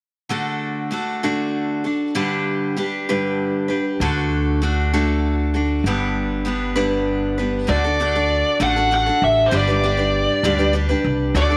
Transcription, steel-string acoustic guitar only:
0.29 0.91 D3 medium
0.29 0.90 A3 medium
0.29 0.91 D4 medium
0.29 0.91 F#4 medium
0.29 0.92 A4 medium
0.91 1.22 A3 soft
0.91 1.22 D4 medium
0.91 1.22 F#4 medium
0.91 1.22 A4 medium
1.23 1.85 D3 medium
1.23 1.85 A3 medium
1.23 1.86 D4 medium
1.23 1.84 F#4 medium
1.23 1.83 A4 medium
1.84 2.14 D4 soft
1.84 2.15 F#4 soft
1.84 2.15 A4 soft
2.15 2.76 G2 medium
2.15 2.76 D3 medium
2.15 2.75 G3 medium
2.15 2.77 D4 medium
2.15 2.77 G4 medium
2.15 2.77 B4 medium
2.77 3.07 G3 medium
2.77 3.08 D4 medium
2.77 3.08 G4 medium
2.77 3.08 B4 medium
3.09 3.70 G2 medium
3.09 3.70 D3 medium
3.09 3.69 G3 medium
3.09 3.69 D4 medium
3.09 3.68 G4 medium
3.09 3.67 B4 medium
3.68 4.00 G3 soft
3.68 4.00 D4 soft
3.68 4.00 G4 soft
3.68 3.99 B4 soft
4.01 4.62 D3 medium
4.01 4.61 A3 medium
4.01 4.63 D4 medium
4.01 4.62 F#4 medium
4.01 4.63 A4 medium
4.62 4.92 A3 medium
4.62 4.93 D4 medium
4.62 4.92 F#4 medium
4.62 4.92 A4 medium
4.93 5.55 D3 soft
4.93 5.54 A3 medium
4.93 5.55 D4 medium
4.93 5.53 F#4 medium
4.93 5.53 A4 medium
5.54 5.85 D4 soft
5.54 5.85 F#4 soft
5.54 5.84 A4 soft
5.86 6.47 G2 medium
5.86 6.47 D3 medium
5.86 6.44 G3 medium
5.86 6.44 B3 medium
5.86 6.45 D4 medium
5.86 6.47 B4 medium
6.45 6.75 G3 medium
6.45 6.76 B3 medium
6.45 6.75 D4 medium
6.45 6.74 B4 medium
6.76 7.38 G2 medium
6.76 7.38 D3 medium
6.76 7.38 G3 medium
6.76 7.38 B3 medium
6.76 7.38 D4 medium
6.76 7.37 B4 medium
7.38 7.67 G3 soft
7.38 7.68 B3 soft
7.38 7.67 D4 soft
7.38 7.68 B4 soft
7.67 7.83 D3 medium
7.67 7.83 A3 medium
7.67 7.84 D4 medium
7.67 7.84 F#4 medium
7.67 7.83 A4 medium
7.84 7.99 D4 soft
7.84 8.00 F#4 soft
7.84 7.99 A4 soft
8.00 8.15 A3 soft
8.00 8.15 D4 medium
8.00 8.15 F#4 medium
8.00 8.14 A4 medium
8.15 8.60 D4 soft
8.15 8.60 F#4 soft
8.15 8.61 A4 soft
8.60 8.75 D3 medium
8.60 8.76 A3 medium
8.60 8.76 D4 medium
8.60 8.76 F#4 medium
8.60 8.75 A4 medium
8.76 8.91 D4 soft
8.76 8.91 F#4 soft
8.76 8.91 A4 soft
8.91 9.06 A3 soft
8.91 9.07 D4 soft
8.91 9.06 F#4 medium
8.91 9.05 A4 soft
9.06 9.51 D4 soft
9.06 9.52 F#4 soft
9.06 9.52 A4 soft
9.51 9.67 G2 medium
9.51 9.67 D3 medium
9.51 9.68 G3 medium
9.51 9.68 D4 medium
9.51 9.67 G4 medium
9.51 9.66 B4 medium
9.67 9.82 G3 soft
9.67 9.83 D4 soft
9.67 9.83 G4 soft
9.67 9.83 B4 soft
9.84 9.98 G3 medium
9.84 9.98 D4 medium
9.84 9.97 G4 medium
9.84 9.96 B4 medium
9.97 10.44 G3 soft
9.97 10.43 D4 soft
9.97 10.44 G4 soft
9.97 10.44 B4 soft
10.44 10.59 G2 medium
10.44 10.60 D3 medium
10.44 10.59 G3 medium
10.44 10.59 D4 medium
10.44 10.58 G4 medium
10.44 10.57 B4 medium
10.58 10.72 G3 soft
10.58 10.73 D4 soft
10.58 10.73 G4 medium
10.58 10.74 B4 soft
10.73 10.89 G3 medium
10.73 10.90 D4 medium
10.73 10.88 G4 medium
10.73 10.88 B4 medium
10.89 11.35 G3 soft
10.89 11.34 D4 soft
10.89 11.36 G4 soft
10.89 11.35 B4 medium
11.35 11.51 D3 medium
11.35 11.51 A3 medium
11.35 11.51 D4 medium
11.35 11.50 F#4 medium
11.35 11.49 A4 medium
11.50 11.56 D4 soft
11.50 11.56 F#4 soft
11.50 11.56 A4 soft

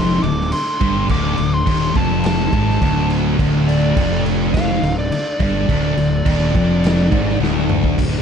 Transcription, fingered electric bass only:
0.00 0.20 F1 medium
0.23 0.50 D1 medium
0.81 1.08 G1 loud
1.10 1.36 D1 loud
1.38 1.65 D1 medium
1.67 1.94 D#1 loud
1.96 2.49 F1 loud
2.53 2.80 G#1 loud
2.82 3.35 D1 loud
3.39 3.93 D1 medium
3.97 4.79 F1 loud
4.82 5.09 D1 medium
5.40 5.67 G1 loud
5.69 5.96 D1 loud
5.97 6.24 D1 medium
6.26 6.53 D#1 loud
6.55 7.08 F1 loud
7.12 7.39 G#1 loud
7.40 7.94 D1 loud
7.98 8.21 D1 medium

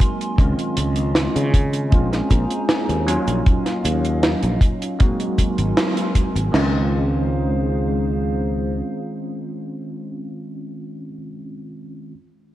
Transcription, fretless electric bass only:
0.38 0.52 C#2 loud
0.77 1.26 C#2 medium
1.36 1.94 C#3 loud
1.92 2.20 A#1 medium
2.31 2.45 A#1 loud
2.89 3.16 D#2 medium
3.28 3.41 A#1 medium
3.85 4.34 D#2 medium
4.43 4.56 A#1 medium
5.58 5.72 G#1 medium
6.35 6.48 G#1 medium
6.54 8.81 C#2 loud

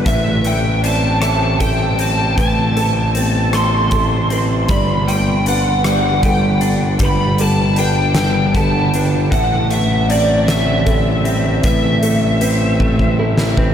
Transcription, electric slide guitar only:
0.06 0.46 E5 medium
0.46 0.85 G5 medium
0.85 1.20 A5 medium
1.21 1.61 A5 medium
1.61 2.00 G5 medium
2.02 2.37 A5 medium
2.38 3.55 A5 medium
3.55 4.37 C6 medium
4.70 5.09 B5 medium
5.08 5.47 G5 medium
5.48 5.85 F#5 medium
5.86 6.24 F#5 medium
6.25 6.60 G5 medium
7.05 7.42 B5 medium
7.42 7.79 A5 medium
7.79 8.16 G5 medium
8.17 8.55 G5 medium
8.55 8.91 A5 medium
9.32 9.72 F#5 medium
9.71 10.11 E5 medium
10.11 10.50 D5 medium
10.48 11.64 E5 medium
11.65 13.15 E5 medium

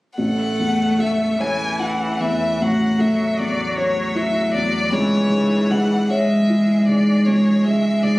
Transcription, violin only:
0.18 1.01 F#5 medium
1.00 1.42 E5 soft
1.41 1.81 G#5 soft
1.80 2.22 F#5 soft
2.21 2.63 E5 soft
2.62 3.02 F#5 soft
3.00 3.41 E5 soft
3.40 3.77 D5 soft
3.78 4.18 C#5 soft
4.17 4.53 E5 soft
4.54 4.94 D5 soft
4.93 5.72 C#5 medium
5.71 6.12 F#5 soft
6.10 6.87 E5 soft
6.87 7.28 D5 medium
7.26 7.66 C#5 medium
7.65 8.04 E5 medium
8.03 8.18 D5 medium

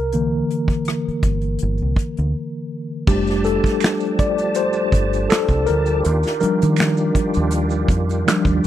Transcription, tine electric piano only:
0.00 1.18 A#4 medium
0.13 0.63 D3 soft
0.13 0.63 E3 soft
0.13 0.63 A#3 medium
3.08 3.59 G3 medium
3.08 3.59 A3 soft
3.08 3.59 D4 medium
3.08 3.46 G4 medium
3.45 4.21 A4 medium
4.19 4.36 D5 loud
4.56 5.32 C5 medium
5.30 5.68 A4 medium
5.66 6.37 A#4 loud
6.41 7.48 F3 medium
6.41 7.48 G3 soft
6.41 7.48 D4 medium
6.41 7.85 A#4 medium
8.26 8.60 F3 soft
8.26 8.60 G3 soft
8.26 8.60 D4 medium

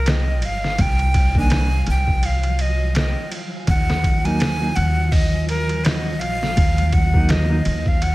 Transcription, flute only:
0.00 0.11 A#4 medium
0.09 0.47 D#5 medium
0.45 0.83 F5 medium
0.81 1.37 G5 loud
1.39 1.85 G#5 loud
1.90 2.27 G5 medium
2.26 2.63 F5 medium
2.61 2.96 D#5 medium
2.97 3.30 D#5 medium
3.69 4.27 F#5 loud
4.25 4.77 G#5 loud
4.76 5.13 F#5 loud
5.12 5.48 D#5 loud
5.49 5.86 A#4 medium
5.85 6.21 D#5 medium
6.20 6.95 F5 loud
6.93 7.32 F#5 loud
7.30 7.89 D#5 medium
7.88 8.04 F5 medium
8.03 8.15 F#5 loud

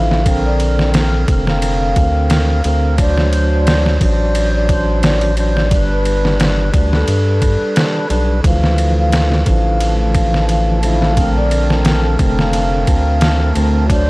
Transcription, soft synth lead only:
0.00 0.40 F5 loud
0.46 0.90 D5 medium
1.49 2.87 F5 loud
3.00 3.46 D5 loud
3.53 3.97 D5 loud
4.02 4.49 D5 loud
4.54 4.99 D5 loud
5.04 5.35 D5 medium
5.38 5.85 D5 loud
5.92 6.36 B4 medium
6.94 8.33 A4 loud
8.47 8.92 F5 loud
8.99 9.43 F5 loud
9.49 9.95 F5 medium
10.01 10.45 F5 loud
10.50 10.80 F5 medium
10.84 11.31 F5 loud
11.37 11.81 D5 medium
12.39 13.78 F5 loud
13.91 14.09 D5 loud

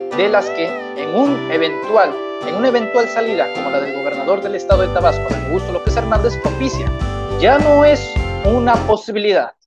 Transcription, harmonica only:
0.12 0.20 G4 medium
0.12 0.19 B4 medium
0.12 0.38 D5 medium
0.41 0.82 E5 medium
0.82 0.93 D5 medium
1.00 1.25 D5 medium
1.27 1.71 D5 medium
1.69 1.85 B4 medium
1.83 2.12 C5 medium
2.11 2.84 D5 medium
2.82 3.26 E5 loud
3.27 3.81 F5 loud
3.85 4.39 F5 medium
4.73 4.99 D5 medium
5.01 5.59 E5 medium
5.58 5.86 D5 medium
5.87 6.27 D5 medium
6.31 6.45 B4 medium
6.44 6.72 C5 medium
6.73 7.41 D5 medium
7.44 7.89 E5 loud
7.87 8.46 F5 medium
8.44 8.93 D5 medium

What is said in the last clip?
de las que en un eventual en una eventual salida como la del gobernador del estado de Tabasco, Adán Augusto López Hernández, propicia. Ya no es una posibilidad,